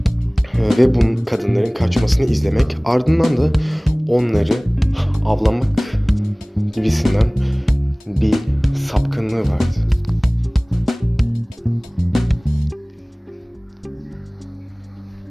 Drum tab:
HH |xxxxx-xxx-xxxxxx|x-xxxxxxx-xxx-xx|xxxxx-xxx-xxxxxx|x-xxx-xxxxxxx-xx|
SD |----o-------o---|----o------oo---|---oo-------o---|----o-o----oo---|
BD |o-o---o------o--|o-----o-o-----o-|--o---o------o--|o-----o-o-----o-|

HH |x-xxx-xxx-xxxxox|
SD |---oo-------o---|
BD |o-o---o------o--|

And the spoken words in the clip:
e, ve bu kadınların kaçmasını izlemek ardından da onları avlamak gibisinden bir sapkınlığı vardı.